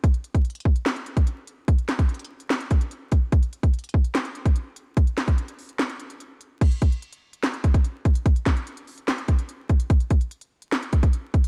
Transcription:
\new DrumStaff \with { instrumentName = "Drums" } \drummode { \time 4/4 \tempo 4 = 146 <hh bd>16 hh16 hh16 <hh bd>16 hh32 hh32 hh32 hh32 bd16 hh16 <hc hh sn>16 hh16 hh16 <hh bd>16 hh8 hh8 | <hh bd>16 hh16 <hc hh sn>16 <hh bd>16 hh32 hh32 hh32 hh16. hh16 <hc hh sn>16 hh16 <hh bd>16 hh16 hh8 <hh bd>8 | <hh bd>16 hh16 hh16 <hh bd>16 hh32 hh32 hh32 hh32 bd16 hh16 <hc hh sn>16 hh16 hh16 <hh bd>16 hh8 hh8 | <hh bd>16 hh16 <hc hh sn>16 <hh bd>16 hh16 hh16 hho16 hh16 <hc hh sn>16 hh16 hh16 hh16 hh8 hh8 |
<cymc hh bd>16 hh16 <hh bd>16 hh16 hh16 hh8 hh16 <hc hh sn>16 hh16 <hh bd>16 <hh bd>16 hh8 <hh bd>16 hh16 | <hh bd>16 hh16 <hc hh bd sn>16 hh16 hh16 hh16 hho16 hh16 <hc hh sn>16 hh16 <hh bd>16 hh16 hh8 <hh bd>16 hh16 | <hh bd>16 hh16 <hh bd>16 hh16 hh16 hh8 hh16 <hc hh sn>16 hh16 <hh bd>16 <hh bd>16 hh8 <hh bd>16 hh16 | }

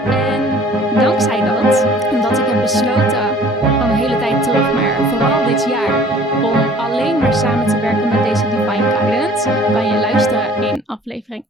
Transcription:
<<
  \new Staff \with { instrumentName = "Celesta" } { \time 4/4 \tempo 4 = 67 <cis''' a'''>2 r2 | r1 | r8 <gis'' gis'''>2. r8 | }
  \new Staff \with { instrumentName = "Violin section" } { \time 4/4 dis''1 | e''1 | dis''1 | }
  \new Staff \with { instrumentName = "Violin section" } { \time 4/4 gis'1 | gis'1 | gis'1 | }
  \new Staff \with { instrumentName = "Viola section" } { \time 4/4 bis16 bis16 bis16 bis16 bis16 bis16 bis16 bis16 bis16 r16 bis16 bis16 bis16 bis16 r16 bis16 | cis'16 cis'16 cis'16 cis'16 cis'16 cis'16 cis'16 cis'16 cis'16 r16 cis'16 cis'16 cis'16 cis'16 r16 cis'16 | bis16 bis16 bis16 bis16 bis16 bis16 bis16 bis16 bis16 r16 bis16 bis16 bis16 bis16 r16 bis16 | }
  \new Staff \with { instrumentName = "Cello section" } { \clef bass \time 4/4 gis,16 gis,16 gis,16 gis,16 gis,16 gis,16 gis,16 gis,16 gis,16 r16 gis,16 gis,16 gis,16 gis,16 r16 gis,16 | cis16 cis16 cis16 cis16 cis16 cis16 cis16 cis16 cis16 r16 cis16 cis16 cis16 cis16 r16 cis16 | gis,16 gis,16 gis,16 gis,16 gis,16 gis,16 gis,16 gis,16 gis,16 r16 gis,16 gis,16 gis,16 gis,16 r16 gis,16 | }
  \new Staff \with { instrumentName = "Double bass section" } { \clef bass \time 4/4 gis,,16 r2. r8. | cis,16 r2. r8. | gis,,16 r2. r8. | }
>>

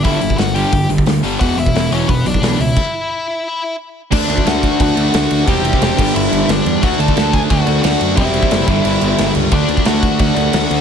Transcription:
<<
  \new Staff \with { instrumentName = "Lead electric guitar" } { \time 4/4 \key d \lydian \tempo 4 = 177 <e' e''>4 <fis' fis''>8 <g' g''>4 r4. | <fis' fis''>8 <e' e''>4 <cis' cis''>8 <b b'>8 <d' d''>4 <e' e''>8~ | <e' e''>2. r4 | <d' d''>4 <fis' fis''>4 <fis' fis''>2 |
<g' g''>4 <g' g''>4 <e' e''>4 <d' d''>4 | <fis' fis''>8 <a' a''>4 <gis' gis''>8 <fis' fis''>4 <fis' fis''>4 | <e' e''>2.~ <e' e''>8 r8 | <d' d''>4 <fis' fis''>4 <fis' fis''>2 | }
  \new Staff \with { instrumentName = "Overdriven electric guitar" } { \time 4/4 \key d \lydian r1 | r1 | r1 | <d a d'>2~ <d a d'>8 <d a d'>8 <d a d'>4 |
<c g c'>4. <g, d g>2~ <g, d g>8 | <d a d'>2~ <d a d'>8 <d a d'>8 <d a d'>4 | <c g c'>4. <g, d g>2~ <g, d g>8 | <d a d'>2~ <d a d'>8 <d a d'>8 <d a d'>4 | }
  \new Staff \with { instrumentName = "Distorted electric guitar" } { \clef bass \time 4/4 \key d \lydian <g, d g>8 <g, d>8 <g, d>8 <g, d g>8 <g, d>8 <g, d>8 <g, d>8 <g, d g>8 | <e, b, e>8 <e, b,>8 <e, b,>8 <e, b, e>8 <e, b,>8 <e, b,>8 <e, b, e>8 <e, b,>8 | r1 | <d a d'>1 |
<c g c'>4. <g, d g>2~ <g, d g>8 | <d a d'>1 | <c g c'>4. <g, d g>2~ <g, d g>8 | <d a d'>1 | }
  \new Staff \with { instrumentName = "Distorted electric guitar" } { \clef bass \time 4/4 \key d \lydian <g, d g>8 <g, d>8 <g, d>8 <g, d g>8 <g, d>8 <g, d>8 <g, d>8 <g, d g>8 | <e, b, e>8 <e, b,>8 <e, b,>8 <e, b, e>8 <e, b,>8 <e, b,>8 <e, b, e>8 <e, b,>8 | r1 | <d a d'>1 |
<c g c'>4. <g, d g>2~ <g, d g>8 | <d a d'>1 | <c g c'>4. <g, d g>2~ <g, d g>8 | <d a d'>1 | }
  \new Staff \with { instrumentName = "Picked electric bass" } { \clef bass \time 4/4 \key d \lydian g,,8 g,,8 g,,4 g,,8 g,,8 d,8 g,,8 | e,,8 e,,8 e,,8 e,,8 e,,8 b,,8 b,,8 cis,8 | r1 | d,8 d,8 d,4 d,8 d,8 d,8 d,8 |
e,,4 e,,8 g,,8 g,,8 g,,8 g,,8 e,8 | d,8 d,8 d,4 d,8 d,8 d,8 fis,8 | e,,4 fis,,8 g,,8 g,,8 g,,8 g,,8 cis,8 | d,8 d,8 d,4 d,8 d,8 d,8 d,8 | }
  \new DrumStaff \with { instrumentName = "Drums" } \drummode { \time 4/4 <hho bd>8 hho16 bd16 <hho sn>8 hho8 <hho bd>8 hho16 bd16 <hho sn>8 hho8 | <hho bd>8 hho16 bd16 <hho sn>8 hho8 <hho bd>8 hho16 bd16 <hho sn>8 hho8 | <cymc bd>4 r4 r4 r4 | <cymc bd>8 cymc16 bd16 <cymc sn>8 <cymc bd>8 <cymc bd>8 cymc8 <cymc sn>8 cymc8 |
<cymc bd>8 cymc16 bd16 <cymc sn>8 <cymc bd>8 cymc8 cymc8 <cymc sn>8 cymc8 | <cymc bd>8 cymc16 bd16 <cymc sn>8 <cymc bd>8 <cymc bd>8 cymc8 <cymc sn>8 cymc8 | <cymc bd>8 cymc16 bd16 <cymc sn>8 <cymc bd>8 cymc8 cymc8 <cymc sn>8 cymc8 | <cymc bd>8 cymc16 bd16 <cymc sn>8 <cymc bd>8 <cymc bd>8 cymc8 <cymc sn>8 cymc8 | }
>>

